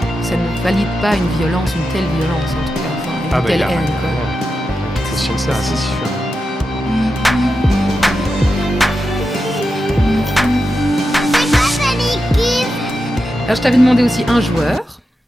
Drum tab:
CC |------------------|x-----------------|------------------|x-----------------|
RD |x-----x-----x-----|------x-----x--x--|x-----x-----x-----|------x-----x--x--|
SD |------------o-----|------------o-----|------------o-----|------------o-----|
BD |o-----------------|o-----------------|o-----------------|o-----------------|

CC |------------------|x-----------------|------------------|x-----------------|
RD |x-----x-----------|------x-----x--x--|x-----x-----x-----|------x-----x--x--|
SD |------------o-o-o-|------------o-----|------------o-----|------------o-----|
BD |o-----------------|o-----------------|o-----------------|o-----------------|

CC |------------------|
RD |x-----x-----x-----|
SD |------------o--o-o|
BD |o-----------------|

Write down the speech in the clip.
ça ne valide pas une violence, une telle violence en tout cas. Enfin, une Ah, bah, il telle n'y a, haine. y a quoi. rien, y a rien qui cautionne ça, c'est sûr. Alors, je t'avais demandé aussi un joueur.